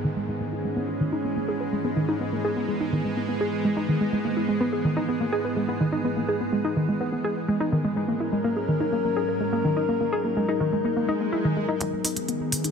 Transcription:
Already playing: G#2 D#3 G#3 B3 G#4, downlifter
0.04 D#3
0.16 G#3
0.28 E3 G#3 C#4 G#4
0.40 A#3
0.52 E4
0.65 G#3
0.76 B3
0.89 G#4
1.00 D#3
1.12 D#4
1.25 B3
1.36 A#3
1.48 G#4
1.60 B4
1.72 G#3
1.84 B3
1.97 D#3
2.08 D#4
2.20 B3
2.33 A#3
2.44 G#4
2.56 B3
2.69 G#3
2.81 D#4
2.92 D#3
3.05 G#3
3.17 B3
3.29 B3
3.41 G#4
3.65 G#3
3.77 D#4
3.89 D#3
4.01 G#3
4.12 G#3
4.25 A#3
4.37 E4
4.48 G#3
4.60 B3
4.73 G#4
4.84 D#3
4.97 D#4
5.09 B3
5.20 A#3
5.32 G#4
5.44 B4
5.56 G#3
5.68 B3
5.80 D#3
5.92 D#4
6.04 B3
6.17 A#3
6.29 G#4
6.41 B3
6.53 G#3
6.65 D#4
6.76 D#3
6.88 G#3
7.00 B3
7.12 B3
7.24 G#4
7.48 G#3
7.60 D#4
7.72 D#3
7.84 G#3
7.96 F#3 G#3 C#4 A#4
8.08 A#3
8.20 E4
8.32 G#3
8.44 A#3
8.56 G#4
8.68 D#3
8.80 D#4
8.92 A#3
9.05 A#3
9.17 G#4
9.29 A#4
9.40 G#3
9.53 A#3
9.65 D#3
9.77 D#4
9.88 A#3 D#4
10.01 A#3
10.12 G#4
10.24 A#3
10.37 G#3
10.48 D#4
10.60 D#3
10.73 G#3
10.84 A#3, swell
10.96 A#3
11.08 D#4
11.21 A#3
11.32 E4
11.45 D#3
11.57 G#3
11.68 D#4
11.80 G#1 D#3 G#3 B3 G#4, closed hi-hat, riser
11.93 A#3
12.04 D#4, open hi-hat
12.16 G#3, closed hi-hat
12.28 B3, closed hi-hat
12.40 G#4
12.52 D#3, open hi-hat
12.64 D#4, closed hi-hat

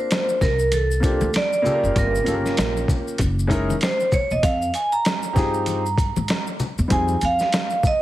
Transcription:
Already playing: A#3 C4 D4 F4 A#4 C5
0.11 snare, closed hi-hat, maracas
0.29 maracas
0.41 C2 A#4, kick, snare, low conga, maracas, shaker
0.59 maracas
0.72 A4, closed hi-hat, high conga, maracas
0.91 maracas
1.00 A#3 C4 D4 F4, kick, closed hi-hat, maracas, shaker
1.05 G4
1.21 D2, high conga, maracas
1.33 D5, snare, closed hi-hat, maracas
1.53 maracas
1.62 C#3 A#3 F4 G4, shaker
1.66 A4, low conga, maracas
1.72 A#4
1.83 F#1, maracas
1.96 G1 A#4, kick, closed hi-hat, maracas
2.15 maracas
2.24 G1 A#3 C#4 F4 G4, closed hi-hat, shaker, maracas
2.28 A4
2.34 A#4
2.46 snare, maracas
2.57 A#1, snare, closed hi-hat, maracas
2.77 maracas
2.88 kick, low conga, shaker, maracas
3.08 maracas
3.18 F#1, kick, closed hi-hat, high conga, maracas
3.39 maracas
3.47 G#3 C#4 D#4 E4, kick, closed hi-hat, shaker
3.51 A#4, maracas
3.70 high conga, maracas
3.81 C5, snare, closed hi-hat, maracas
4.00 maracas
4.12 C#5, kick, low conga, shaker, maracas
4.31 E1 D#5, maracas
4.43 F2 F5, kick, closed hi-hat, maracas
4.62 maracas
4.74 G#5, closed hi-hat, shaker, maracas
4.92 A#5, maracas
5.05 snare, closed hi-hat, maracas
5.23 maracas
5.33 G2 C4 D#4 F4 G4 G#4, kick, low conga, maracas, shaker
5.37 snare
5.54 maracas
5.66 closed hi-hat, high conga, maracas
5.86 maracas
5.98 kick, closed hi-hat, shaker, maracas
6.16 G#2, high conga, maracas
6.28 snare, closed hi-hat, maracas
6.47 maracas
6.60 low conga, shaker, maracas
6.78 E2, maracas
6.88 F2 G3 C4 D#4 F4 G#4 G#5, kick, closed hi-hat, maracas
7.08 maracas
7.21 F2 F5, closed hi-hat, maracas, shaker
7.39 snare, maracas
7.53 snare, closed hi-hat, maracas
7.70 maracas
7.83 D#5, kick, low conga, maracas, shaker

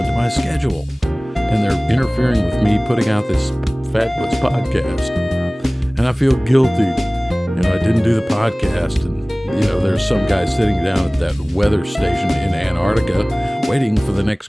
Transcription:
Already playing: C3 F3 A#3 D#4 G4 F5
0.03 C2, closed hi-hat
0.36 C#2, snare, closed hi-hat
0.55 kick, closed hi-hat
0.70 kick, open hi-hat
0.88 snare
1.02 D#2 C3 F3 A#3 D#4 G4, kick, closed hi-hat
1.21 muted fretless electric bass stroke
1.36 A#1 C3 F3 A#3 D#4 G4 F5, closed hi-hat
1.55 snare, closed hi-hat
1.69 C#2, snare, closed hi-hat
1.86 D#2, snare, closed hi-hat
1.99 A#1 C5
2.03 closed hi-hat
2.19 C3 F3 A#3 D#4 F4
2.31 D#5, kick
2.35 closed hi-hat
2.51 A#1 C3 F3 A#3 D#4 G4, closed hi-hat
2.65 F5, closed hi-hat
2.86 closed hi-hat
2.99 C5, snare, closed hi-hat
3.19 closed hi-hat
3.33 C2 C3 F3 A#3 D#4 G4, kick, open hi-hat
3.52 closed hi-hat
3.67 kick, closed hi-hat
3.99 A#1 F5, closed hi-hat
4.17 C3 F3 A#3 D#4 A#4
4.32 C2, snare, closed hi-hat
4.50 C3, closed hi-hat
4.65 C2 C5, closed hi-hat
4.84 C3 F3 A#3 D#4 G4
4.98 D#5, kick, closed hi-hat
5.16 F2, closed hi-hat
5.31 F2, closed hi-hat
5.64 C2, snare, closed hi-hat
5.82 kick, closed hi-hat
5.97 kick, open hi-hat
6.16 snare
6.30 A#1 C3 F3 A#3 D#4 G#4, kick, closed hi-hat
6.48 muted fretless electric bass stroke
6.63 F2 C3 F3 A#3 D#4 A#4 F5, closed hi-hat
6.82 closed hi-hat
6.97 G#1, snare, closed hi-hat
7.14 A#1, closed hi-hat
7.30 F2 C5, closed hi-hat
7.47 C3 F3 A#3 D#4 A#4
7.63 D#5, kick, closed hi-hat
7.80 F2 C3 F3 A#3 D#4 G#4, closed hi-hat
7.96 C#5, closed hi-hat
8.14 closed hi-hat
8.29 C5, snare, closed hi-hat
8.47 closed hi-hat
8.63 G#1 C3 F3 A#3 D#4 G4, kick, snare, open hi-hat
8.81 closed hi-hat
8.95 kick, closed hi-hat
9.29 G1 A#4, closed hi-hat
9.48 C3 F3 A#3 D#4 G4 C#5
9.62 G#1, snare, closed hi-hat
9.80 G#2, closed hi-hat
9.96 G#1 D#5, closed hi-hat
10.15 C3 F3 A#3 D#4 G4
10.29 F5, kick, closed hi-hat
10.46 C2, closed hi-hat
10.62 C2, closed hi-hat
10.96 C#2, snare, closed hi-hat
11.13 kick, snare, closed hi-hat
11.29 kick, snare, open hi-hat
11.48 snare
11.63 D#2 C3 F3 A#3 D#4 G4, kick, closed hi-hat
11.82 muted fretless electric bass stroke
11.95 A#1 C3 F3 A#3 D#4 G4 F5, closed hi-hat
12.14 snare, closed hi-hat
12.29 C#2, snare, closed hi-hat
12.48 D#2, snare, closed hi-hat
12.63 A#1 C5, closed hi-hat
12.82 C3 F3 A#3 D#4 A#4
12.97 kick, closed hi-hat
13.14 A#1 C3 F3 A#3 D#4 G4, closed hi-hat
13.30 F5, closed hi-hat
13.48 closed hi-hat
13.63 snare, closed hi-hat
13.80 closed hi-hat
13.96 C2 C3 F3 A#3 D#4 G4, kick, snare, open hi-hat
14.14 snare, closed hi-hat

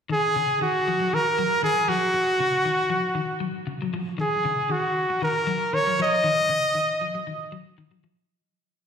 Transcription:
0.09 D#3 G#4
0.36 C#3
0.61 D#3 F#4
0.88 F3
1.00 F#3
1.13 D#3 A#4
1.38 F#3
1.63 D#3 G#4
1.88 F3 F#4
2.14 muted clean electric guitar stroke
2.40 C#3
2.65 D#3
2.90 F3
3.15 D#3
3.40 F#3
3.67 C#3
3.82 F#3
3.94 F3
4.18 D#3 G#4
4.45 C#3
4.70 D#3 F#4
5.10 muted clean electric guitar stroke
5.22 D#3 A#4
5.47 F#3
5.73 D#3 C#5
5.87 F#3
5.99 F3 D#5
6.24 D#3
6.49 C#3
6.75 D#3
7.01 F3
7.15 F#3
7.27 D#3
7.52 F#3
7.78 D#3
7.91 F#3
8.04 F3

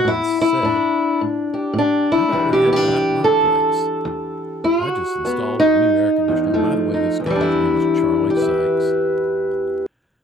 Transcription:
0.05 A2 E4
0.41 E4
0.63 A2 D4
1.21 A2
1.54 G4
1.73 A2
1.78 D4
2.12 E4
2.32 E2 E3 G3 D4
2.53 G4
2.66 B3
2.73 D4 G4
2.88 E2
3.24 A4
3.45 E2
4.05 E2
4.64 E2 F4
4.86 F#4
5.25 E2 B3
5.59 D#4
6.28 E2
6.54 F2 F3 A3
6.94 D#4
7.20 E2
7.26 E3
7.30 G3
7.36 D4
7.41 E4
8.30 G4
8.37 B4
8.42 E5

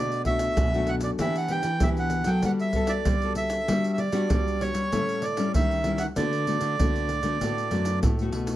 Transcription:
Already playing: B2 A3 D4 F#4 D5
0.12 pandeiro, shaker
0.25 A3 D4 F#4 E5, pandeiro, surdo
0.39 pandeiro, shaker
0.57 F#2 B2, pandeiro, shaker, surdo
0.74 A3 D4 F#4, pandeiro, shaker
0.87 F#5, pandeiro
1.01 D5, pandeiro, shaker
1.19 E3 B3 D4 G4 E5, pandeiro, shaker, surdo
1.35 F#5, pandeiro, shaker
1.48 B3 D4 G4 G5, pandeiro
1.63 E3, pandeiro, shaker
1.80 B2 E3 B3 D4 G4 E5, pandeiro, shaker, surdo
1.97 F#5, pandeiro, shaker
2.10 pandeiro, shaker
2.24 F#3 B3 F#4 A4 G5, pandeiro, shaker
2.43 G3 F#5, pandeiro, shaker, surdo
2.59 E5, pandeiro, shaker
2.73 B3 F#4 A4, pandeiro, surdo
2.87 D5, pandeiro, shaker
3.05 D3 G3, pandeiro, shaker, surdo
3.22 B3 F#4 A4, pandeiro, shaker
3.35 E5, pandeiro, shaker
3.50 pandeiro, shaker
3.68 G3 B3 D4 F#4, pandeiro, shaker, surdo
3.84 pandeiro, shaker
3.93 E5
3.98 D5, pandeiro
4.12 G3 B3 D4 F#4, pandeiro, shaker
4.30 G3, pandeiro, shaker, surdo
4.48 pandeiro, shaker
4.61 B3 D4 F#4 C#5, pandeiro
4.74 G3, pandeiro, shaker
4.92 A2 G3 A3 C#4 E4, pandeiro, shaker, surdo
5.09 pandeiro, shaker
5.22 D5, pandeiro
5.37 G3 C#4 E4, pandeiro, shaker
5.54 D#3 E5, pandeiro, shaker, surdo
5.71 pandeiro, shaker
5.84 G3 C#4 E4, pandeiro
5.98 F#5, pandeiro, shaker
6.16 D3 A3 B3 F#4 D5, pandeiro, shaker, surdo
6.33 pandeiro, shaker
6.47 A3 B3 F#4, pandeiro
6.61 D3, pandeiro, shaker
6.79 A2 D3 A3 B3 F#4, pandeiro, shaker, surdo
6.96 pandeiro, shaker
7.09 pandeiro
7.23 D3 A3 B3 F#4, pandeiro, shaker
7.41 A2 D3 A3 B3 F#4, pandeiro, shaker, surdo
7.58 pandeiro, shaker
7.71 F#2 A3 B3 F#4, pandeiro
7.85 pandeiro, shaker
8.03 A2, pandeiro, shaker, surdo
8.19 A3 B3 F#4, pandeiro, shaker
8.32 B2, pandeiro
8.47 pandeiro, shaker

